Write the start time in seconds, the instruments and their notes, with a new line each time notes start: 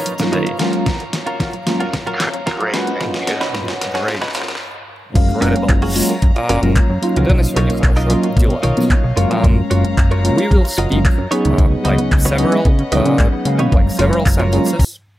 Already playing: clean electric guitar D#4 F4 A#4 B4 C#5, violin section C#5 D#5 F5 A#5
0.06 synth arpeggio sound F#3, open hi-hat
0.19 tine electric piano F#3 A#3 C#4 D#4 F4, synth arpeggio sound A#3, snare, closed hi-hat
0.32 synth arpeggio sound D#3, clean electric guitar D#4 F4 A#4 B4 C#5, closed hi-hat
0.46 synth arpeggio sound F3, closed hi-hat
0.59 tine electric piano F#3 G#3 A#3 C#4 F4, synth arpeggio sound A#3, clean electric guitar F4 F#4 A#4, snare, open hi-hat
0.73 synth arpeggio sound C#4, closed hi-hat
0.86 synth arpeggio sound F3, kick, snare, closed hi-hat
1.00 synth arpeggio sound F#3, closed hi-hat
1.13 synth arpeggio sound A#3, muted clean electric guitar stroke, snare, open hi-hat
1.26 synth arpeggio sound C#4, clean electric guitar F4 F#4 A#4, closed hi-hat
1.40 synth arpeggio sound F3, kick, snare, closed hi-hat
1.53 synth arpeggio sound F#3, closed hi-hat
1.66 tine electric piano F#3 G#3 A#3 C#4 F4, synth arpeggio sound A#3, snare, open hi-hat
1.80 synth arpeggio sound C#4, clean electric guitar F4 F#4 A#4, closed hi-hat
1.93 synth arpeggio sound F3, kick, snare, closed hi-hat
2.06 synth arpeggio sound F#3, clean electric guitar F4 F#4 A#4, closed hi-hat
2.20 synth arpeggio sound A#3, snare, open hi-hat
2.34 synth arpeggio sound C#4, closed hi-hat
2.46 synth arpeggio sound F3, clean electric guitar F4 F#4 A#4, kick, snare, closed hi-hat
2.60 synth arpeggio sound F#3, closed hi-hat
2.73 tine electric piano F#3 G#3 A#3 C#4 F4, synth arpeggio sound A#3, clean electric guitar C#4 D#4 F#4 B4, violin section C#4 B4 D#5 F#5, snare, open hi-hat
2.87 synth arpeggio sound C#4, closed hi-hat
3.00 synth arpeggio sound F3, tine electric piano F#3 G#3 A#3 C#4 F4, kick, snare, closed hi-hat
3.14 synth arpeggio sound F#3, snare, closed hi-hat
3.27 synth arpeggio sound A#3, muted clean electric guitar stroke, snare, open hi-hat
3.40 clean electric guitar C#4 D#4 F#4 B4, synth arpeggio sound C#4, snare, closed hi-hat
3.54 synth arpeggio sound F3, tine electric piano F#3 G#3 A#3 C#4 F4, kick, snare, closed hi-hat
3.68 synth arpeggio sound F#3, snare, open hi-hat
3.81 synth arpeggio sound A#3, snare, open hi-hat
3.94 clean electric guitar C#4 D#4 F#4 G#4, synth arpeggio sound C#4, snare, closed hi-hat
4.07 synth arpeggio sound F3, tine electric piano F#3 G#3 A#3 C#4 F4, kick, snare, closed hi-hat
4.15 snare
4.21 synth arpeggio sound F#3, clean electric guitar C#4 D#4 F#4 B4, snare, closed hi-hat
4.28 snare
4.34 synth arpeggio sound F3, tine electric piano F#3 G#3 A#3 C#4 F4, snare, open hi-hat
4.42 snare
4.48 synth arpeggio sound F#3, snare, closed hi-hat
4.55 snare
5.14 analog synth bass F#1, synth arpeggio sound F3, tine electric piano F#3 G#3 A#3 C#4 F5, violin section C#5 F5 A#5, kick, closed hi-hat, crash
5.29 synth arpeggio sound F#3
5.41 analog synth bass F#1, synth arpeggio sound A#3, clean electric guitar C#4 F4 F#4 A#4, open hi-hat
5.56 analog synth bass F#1, synth arpeggio sound C#4, closed hi-hat
5.69 analog synth bass F#1, synth arpeggio sound F4, muted clean electric guitar stroke, kick, clap, closed hi-hat
5.82 synth arpeggio sound F3, clean electric guitar C#4 F4 F#4 G#4, closed hi-hat
5.95 tine electric piano F#3 G#3 A#3 C#4 F4, synth arpeggio sound F#3, open hi-hat
6.09 synth arpeggio sound A#3, closed hi-hat
6.22 analog synth bass F#2, synth arpeggio sound C#4, kick, closed hi-hat
6.36 synth arpeggio sound F4, closed hi-hat
6.49 analog synth bass F#1, synth arpeggio sound F3, clean electric guitar C#4 F4 F#4 A#4, open hi-hat
6.62 analog synth bass F#1, tine electric piano F#3 G#3 A#3 C#4 F4, synth arpeggio sound F#3, closed hi-hat
6.76 synth arpeggio sound A#3, kick, clap, closed hi-hat
6.89 analog synth bass F#2, synth arpeggio sound C#4, muted clean electric guitar stroke
7.02 tine electric piano F#3 A#3 C#4 D#4 F4, synth arpeggio sound F4, open hi-hat
7.16 analog synth bass C#2, synth arpeggio sound F3, clean electric guitar C#4 F4 F#4 A#4, closed hi-hat
7.29 analog synth bass B1, synth arpeggio sound D#3, violin section A#4 D#5, kick, closed hi-hat
7.44 synth arpeggio sound F3
7.56 analog synth bass B1, synth arpeggio sound F#3, clean electric guitar D#4 F4 A#4 C#5, open hi-hat
7.70 analog synth bass B1, synth arpeggio sound A#3, closed hi-hat
7.83 analog synth bass B1, synth arpeggio sound B3, muted clean electric guitar stroke, kick, clap, closed hi-hat
7.96 synth arpeggio sound D#3, clean electric guitar D#4 F4 A#4 D#5, open hi-hat
8.09 synth arpeggio sound F3, tine electric piano F#3 A#3 C#4 D#4 F4, open hi-hat
8.23 synth arpeggio sound F#3, closed hi-hat
8.37 analog synth bass B2, synth arpeggio sound A#3, kick, closed hi-hat
8.50 synth arpeggio sound B3, closed hi-hat
8.63 analog synth bass B1, synth arpeggio sound D#3, clean electric guitar D#4 F4 A#4 C#5, open hi-hat
8.77 analog synth bass B2, synth arpeggio sound F3, tine electric piano F#3 A#3 C#4 D#4 F4, closed hi-hat
8.90 synth arpeggio sound F#3, kick, clap, closed hi-hat
9.04 analog synth bass B1, synth arpeggio sound A#3, muted clean electric guitar stroke
9.16 analog synth bass F#1, tine electric piano F#3 G#3 A#3 C#4 F5, clean electric guitar F4 F#4 A#4 C#5, synth arpeggio sound F4, violin section A#5, open hi-hat
9.31 synth arpeggio sound F3, closed hi-hat
9.44 analog synth bass F#1, synth arpeggio sound F3, kick, closed hi-hat
9.57 synth arpeggio sound F#3
9.70 analog synth bass F#1, synth arpeggio sound A#3, clean electric guitar F4 F#4 A#4 C#5, open hi-hat
9.84 analog synth bass F#1, synth arpeggio sound C#4, closed hi-hat
9.97 analog synth bass F#1, synth arpeggio sound F4, muted clean electric guitar stroke, kick, clap, closed hi-hat
10.11 synth arpeggio sound F3, clean electric guitar F4 F#4 A#4 C#5, closed hi-hat
10.24 tine electric piano F#3 G#3 A#3 C#4 F4, synth arpeggio sound F#3, open hi-hat
10.37 synth arpeggio sound A#3, closed hi-hat
10.51 analog synth bass F#2, synth arpeggio sound C#4, kick, closed hi-hat
10.64 synth arpeggio sound F4, closed hi-hat
10.78 analog synth bass F#1, synth arpeggio sound F3, clean electric guitar F4 F#4 A#4 D#5, open hi-hat
10.91 analog synth bass F#1, tine electric piano F#3 G#3 A#3 C#4 F4, synth arpeggio sound F#3, closed hi-hat
11.05 synth arpeggio sound A#3, kick, clap, closed hi-hat
11.18 analog synth bass F#2, synth arpeggio sound C#4, muted clean electric guitar stroke
11.31 tine electric piano F#3 B3 C#4 D#4 G#4, synth arpeggio sound C#4, violin section C#4 B4 D#5 F#5, clean electric guitar D#4 F#4 B4 C#5, open hi-hat
11.45 analog synth bass C#2, synth arpeggio sound D#3, closed hi-hat
11.58 analog synth bass C#2, synth arpeggio sound D#3, kick, closed hi-hat
11.71 synth arpeggio sound F#3
11.84 analog synth bass C#2, synth arpeggio sound G#3, clean electric guitar D#4 F#4 B4 D#5, open hi-hat
11.98 analog synth bass C#2, synth arpeggio sound B3, closed hi-hat
12.11 analog synth bass C#2, synth arpeggio sound C#4, muted clean electric guitar stroke, kick, clap, closed hi-hat
12.25 synth arpeggio sound D#3, clean electric guitar D#4 F#4 B4 C#5, open hi-hat
12.38 tine electric piano F#3 B3 C#4 D#4 G#4, synth arpeggio sound F#3, open hi-hat
12.52 synth arpeggio sound G#3, closed hi-hat
12.65 analog synth bass C#3, synth arpeggio sound B3, kick, closed hi-hat
12.79 synth arpeggio sound C#4, closed hi-hat
12.92 analog synth bass C#2, synth arpeggio sound D#3, tine electric piano F#3 B3 C#4 D#4 G#4, clean electric guitar D#4 F#4 B4 D#5, open hi-hat
13.06 analog synth bass C#3, synth arpeggio sound F#3, closed hi-hat
13.19 analog synth bass G#2, synth arpeggio sound G#3, kick, clap, closed hi-hat
13.32 synth arpeggio sound B3, muted clean electric guitar stroke
13.45 analog synth bass C#3, tine electric piano F#3 G#3 A#3 C#4 F5, synth arpeggio sound C#4, open hi-hat
13.59 analog synth bass B2, synth arpeggio sound D#3, clean electric guitar D#4 F#4 B4 C#5, closed hi-hat
13.72 analog synth bass F#1, synth arpeggio sound F3, violin section C#5 F5 A#5, kick, closed hi-hat
13.86 synth arpeggio sound F#3
13.99 analog synth bass F#1, synth arpeggio sound A#3, clean electric guitar F4 F#4 A#4 C#5, open hi-hat
14.13 analog synth bass F#1, synth arpeggio sound C#4, closed hi-hat
14.26 analog synth bass F#1, synth arpeggio sound F4, muted clean electric guitar stroke, kick, clap, closed hi-hat
14.39 synth arpeggio sound F3, clean electric guitar F4 F#4 A#4 C#5, closed hi-hat
14.52 tine electric piano F#3 G#3 A#3 C#4 F4, synth arpeggio sound F#3, open hi-hat
14.66 synth arpeggio sound A#3, closed hi-hat
14.79 analog synth bass F#2, synth arpeggio sound C#4, kick, closed hi-hat